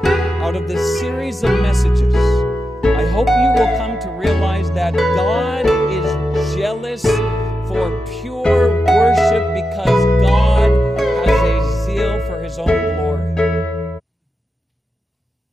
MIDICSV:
0, 0, Header, 1, 4, 480
1, 0, Start_track
1, 0, Key_signature, 3, "major"
1, 0, Tempo, 701754
1, 27, Time_signature, 4, 2, 24, 8
1, 9580, End_track
2, 0, Start_track
2, 0, Title_t, "Resonator guitar played with a steel bar"
2, 0, Program_c, 0, 25
2, 37, Note_on_c, 0, 68, 91
2, 700, Note_off_c, 0, 68, 0
2, 700, Note_on_c, 0, 66, 91
2, 994, Note_off_c, 0, 66, 0
2, 1003, Note_on_c, 0, 68, 72
2, 1722, Note_off_c, 0, 68, 0
2, 2238, Note_on_c, 0, 78, 77
2, 2438, Note_off_c, 0, 78, 0
2, 2441, Note_on_c, 0, 76, 82
2, 2919, Note_on_c, 0, 73, 89
2, 2925, Note_off_c, 0, 76, 0
2, 3404, Note_off_c, 0, 73, 0
2, 3407, Note_on_c, 0, 71, 76
2, 3882, Note_on_c, 0, 69, 88
2, 3888, Note_off_c, 0, 71, 0
2, 4837, Note_off_c, 0, 69, 0
2, 4845, Note_on_c, 0, 69, 70
2, 5324, Note_off_c, 0, 69, 0
2, 5324, Note_on_c, 0, 68, 70
2, 5562, Note_off_c, 0, 68, 0
2, 6072, Note_on_c, 0, 78, 91
2, 6273, Note_off_c, 0, 78, 0
2, 6276, Note_on_c, 0, 76, 88
2, 6752, Note_on_c, 0, 71, 82
2, 6763, Note_off_c, 0, 76, 0
2, 7004, Note_off_c, 0, 71, 0
2, 7027, Note_on_c, 0, 73, 82
2, 7514, Note_on_c, 0, 71, 74
2, 7518, Note_off_c, 0, 73, 0
2, 7716, Note_off_c, 0, 71, 0
2, 7717, Note_on_c, 0, 73, 84
2, 9126, Note_off_c, 0, 73, 0
2, 9580, End_track
3, 0, Start_track
3, 0, Title_t, "Ukulele"
3, 0, Program_c, 1, 24
3, 24, Note_on_c, 1, 68, 77
3, 27, Note_on_c, 1, 64, 72
3, 31, Note_on_c, 1, 66, 70
3, 34, Note_on_c, 1, 71, 77
3, 497, Note_off_c, 1, 68, 0
3, 505, Note_on_c, 1, 68, 53
3, 508, Note_off_c, 1, 66, 0
3, 509, Note_off_c, 1, 64, 0
3, 510, Note_off_c, 1, 71, 0
3, 512, Note_on_c, 1, 64, 52
3, 516, Note_on_c, 1, 66, 60
3, 520, Note_on_c, 1, 71, 59
3, 976, Note_off_c, 1, 68, 0
3, 983, Note_off_c, 1, 66, 0
3, 984, Note_off_c, 1, 64, 0
3, 984, Note_on_c, 1, 68, 75
3, 985, Note_off_c, 1, 71, 0
3, 987, Note_on_c, 1, 64, 68
3, 991, Note_on_c, 1, 66, 77
3, 994, Note_on_c, 1, 71, 78
3, 1452, Note_off_c, 1, 68, 0
3, 1460, Note_on_c, 1, 68, 48
3, 1462, Note_off_c, 1, 64, 0
3, 1463, Note_off_c, 1, 66, 0
3, 1465, Note_on_c, 1, 64, 62
3, 1469, Note_off_c, 1, 71, 0
3, 1471, Note_on_c, 1, 66, 60
3, 1477, Note_on_c, 1, 71, 59
3, 1934, Note_off_c, 1, 71, 0
3, 1937, Note_on_c, 1, 69, 75
3, 1939, Note_off_c, 1, 66, 0
3, 1941, Note_on_c, 1, 61, 82
3, 1942, Note_off_c, 1, 68, 0
3, 1944, Note_off_c, 1, 64, 0
3, 1947, Note_on_c, 1, 64, 83
3, 1948, Note_on_c, 1, 73, 81
3, 2415, Note_off_c, 1, 69, 0
3, 2417, Note_off_c, 1, 61, 0
3, 2418, Note_on_c, 1, 69, 53
3, 2425, Note_off_c, 1, 73, 0
3, 2425, Note_on_c, 1, 61, 51
3, 2426, Note_off_c, 1, 64, 0
3, 2429, Note_on_c, 1, 64, 59
3, 2434, Note_on_c, 1, 73, 62
3, 2893, Note_off_c, 1, 69, 0
3, 2894, Note_off_c, 1, 61, 0
3, 2896, Note_on_c, 1, 69, 66
3, 2898, Note_off_c, 1, 73, 0
3, 2900, Note_off_c, 1, 64, 0
3, 2902, Note_on_c, 1, 61, 75
3, 2903, Note_on_c, 1, 64, 78
3, 2906, Note_on_c, 1, 73, 75
3, 3371, Note_off_c, 1, 61, 0
3, 3372, Note_off_c, 1, 69, 0
3, 3375, Note_on_c, 1, 69, 59
3, 3379, Note_off_c, 1, 73, 0
3, 3379, Note_on_c, 1, 61, 58
3, 3381, Note_off_c, 1, 64, 0
3, 3383, Note_on_c, 1, 64, 55
3, 3387, Note_on_c, 1, 73, 59
3, 3642, Note_off_c, 1, 73, 0
3, 3648, Note_off_c, 1, 69, 0
3, 3650, Note_on_c, 1, 73, 47
3, 3651, Note_off_c, 1, 64, 0
3, 3657, Note_off_c, 1, 61, 0
3, 3659, Note_on_c, 1, 64, 38
3, 3664, Note_on_c, 1, 61, 33
3, 3852, Note_off_c, 1, 64, 0
3, 3853, Note_off_c, 1, 73, 0
3, 3856, Note_on_c, 1, 69, 69
3, 3859, Note_off_c, 1, 61, 0
3, 3860, Note_on_c, 1, 64, 67
3, 3862, Note_on_c, 1, 66, 76
3, 3866, Note_on_c, 1, 74, 79
3, 4125, Note_off_c, 1, 74, 0
3, 4130, Note_off_c, 1, 69, 0
3, 4133, Note_off_c, 1, 66, 0
3, 4133, Note_on_c, 1, 74, 45
3, 4137, Note_off_c, 1, 64, 0
3, 4141, Note_on_c, 1, 66, 41
3, 4147, Note_on_c, 1, 64, 38
3, 4332, Note_off_c, 1, 74, 0
3, 4333, Note_off_c, 1, 64, 0
3, 4335, Note_on_c, 1, 69, 51
3, 4337, Note_off_c, 1, 66, 0
3, 4342, Note_on_c, 1, 64, 52
3, 4345, Note_on_c, 1, 66, 59
3, 4349, Note_on_c, 1, 74, 60
3, 4809, Note_off_c, 1, 69, 0
3, 4812, Note_off_c, 1, 66, 0
3, 4817, Note_on_c, 1, 69, 72
3, 4818, Note_off_c, 1, 64, 0
3, 4818, Note_off_c, 1, 74, 0
3, 4820, Note_on_c, 1, 66, 72
3, 4821, Note_on_c, 1, 64, 66
3, 4826, Note_on_c, 1, 74, 73
3, 5283, Note_off_c, 1, 69, 0
3, 5291, Note_on_c, 1, 69, 50
3, 5294, Note_off_c, 1, 66, 0
3, 5295, Note_off_c, 1, 64, 0
3, 5298, Note_on_c, 1, 64, 63
3, 5301, Note_off_c, 1, 74, 0
3, 5302, Note_on_c, 1, 66, 61
3, 5309, Note_on_c, 1, 74, 65
3, 5773, Note_off_c, 1, 74, 0
3, 5775, Note_on_c, 1, 71, 73
3, 5776, Note_off_c, 1, 69, 0
3, 5777, Note_off_c, 1, 64, 0
3, 5780, Note_off_c, 1, 66, 0
3, 5780, Note_on_c, 1, 64, 83
3, 5783, Note_on_c, 1, 68, 86
3, 5786, Note_on_c, 1, 76, 89
3, 6050, Note_off_c, 1, 76, 0
3, 6055, Note_off_c, 1, 71, 0
3, 6057, Note_off_c, 1, 64, 0
3, 6058, Note_off_c, 1, 68, 0
3, 6058, Note_on_c, 1, 76, 50
3, 6065, Note_on_c, 1, 68, 43
3, 6073, Note_on_c, 1, 64, 39
3, 6255, Note_off_c, 1, 64, 0
3, 6259, Note_off_c, 1, 68, 0
3, 6259, Note_on_c, 1, 71, 60
3, 6261, Note_off_c, 1, 76, 0
3, 6263, Note_on_c, 1, 64, 52
3, 6268, Note_on_c, 1, 68, 63
3, 6273, Note_on_c, 1, 76, 66
3, 6738, Note_off_c, 1, 71, 0
3, 6743, Note_off_c, 1, 68, 0
3, 6745, Note_off_c, 1, 64, 0
3, 6746, Note_on_c, 1, 71, 75
3, 6748, Note_on_c, 1, 64, 76
3, 6751, Note_off_c, 1, 76, 0
3, 6751, Note_on_c, 1, 68, 73
3, 6754, Note_on_c, 1, 76, 77
3, 7213, Note_off_c, 1, 71, 0
3, 7221, Note_off_c, 1, 64, 0
3, 7221, Note_on_c, 1, 71, 58
3, 7223, Note_off_c, 1, 68, 0
3, 7224, Note_on_c, 1, 64, 63
3, 7231, Note_off_c, 1, 76, 0
3, 7232, Note_on_c, 1, 68, 58
3, 7234, Note_on_c, 1, 76, 61
3, 7489, Note_off_c, 1, 76, 0
3, 7497, Note_on_c, 1, 76, 45
3, 7498, Note_off_c, 1, 68, 0
3, 7498, Note_off_c, 1, 71, 0
3, 7500, Note_off_c, 1, 64, 0
3, 7507, Note_on_c, 1, 68, 43
3, 7509, Note_on_c, 1, 64, 33
3, 7699, Note_off_c, 1, 64, 0
3, 7702, Note_off_c, 1, 76, 0
3, 7703, Note_on_c, 1, 73, 73
3, 7706, Note_off_c, 1, 68, 0
3, 7707, Note_on_c, 1, 64, 78
3, 7710, Note_on_c, 1, 69, 75
3, 7711, Note_on_c, 1, 76, 80
3, 8185, Note_off_c, 1, 73, 0
3, 8187, Note_on_c, 1, 73, 56
3, 8190, Note_off_c, 1, 64, 0
3, 8191, Note_off_c, 1, 69, 0
3, 8193, Note_on_c, 1, 64, 55
3, 8194, Note_on_c, 1, 69, 59
3, 8199, Note_off_c, 1, 76, 0
3, 8202, Note_on_c, 1, 76, 58
3, 8663, Note_off_c, 1, 73, 0
3, 8666, Note_on_c, 1, 73, 65
3, 8668, Note_off_c, 1, 64, 0
3, 8669, Note_off_c, 1, 69, 0
3, 8671, Note_on_c, 1, 64, 83
3, 8671, Note_on_c, 1, 69, 83
3, 8672, Note_off_c, 1, 76, 0
3, 8675, Note_on_c, 1, 76, 92
3, 9140, Note_off_c, 1, 73, 0
3, 9143, Note_on_c, 1, 73, 64
3, 9144, Note_off_c, 1, 64, 0
3, 9147, Note_on_c, 1, 64, 70
3, 9150, Note_off_c, 1, 69, 0
3, 9152, Note_off_c, 1, 76, 0
3, 9153, Note_on_c, 1, 69, 65
3, 9155, Note_on_c, 1, 76, 67
3, 9580, Note_off_c, 1, 64, 0
3, 9580, Note_off_c, 1, 69, 0
3, 9580, Note_off_c, 1, 73, 0
3, 9580, Note_off_c, 1, 76, 0
3, 9580, End_track
4, 0, Start_track
4, 0, Title_t, "Upright bass"
4, 0, Program_c, 2, 32
4, 23, Note_on_c, 2, 40, 88
4, 647, Note_off_c, 2, 40, 0
4, 980, Note_on_c, 2, 35, 86
4, 1605, Note_off_c, 2, 35, 0
4, 1941, Note_on_c, 2, 33, 80
4, 2565, Note_off_c, 2, 33, 0
4, 2899, Note_on_c, 2, 40, 90
4, 3524, Note_off_c, 2, 40, 0
4, 3858, Note_on_c, 2, 38, 76
4, 4482, Note_off_c, 2, 38, 0
4, 4816, Note_on_c, 2, 33, 94
4, 5441, Note_off_c, 2, 33, 0
4, 5781, Note_on_c, 2, 40, 86
4, 6405, Note_off_c, 2, 40, 0
4, 6739, Note_on_c, 2, 35, 97
4, 7364, Note_off_c, 2, 35, 0
4, 7702, Note_on_c, 2, 33, 88
4, 8327, Note_off_c, 2, 33, 0
4, 8660, Note_on_c, 2, 40, 96
4, 9287, Note_off_c, 2, 40, 0
4, 9580, End_track
0, 0, End_of_file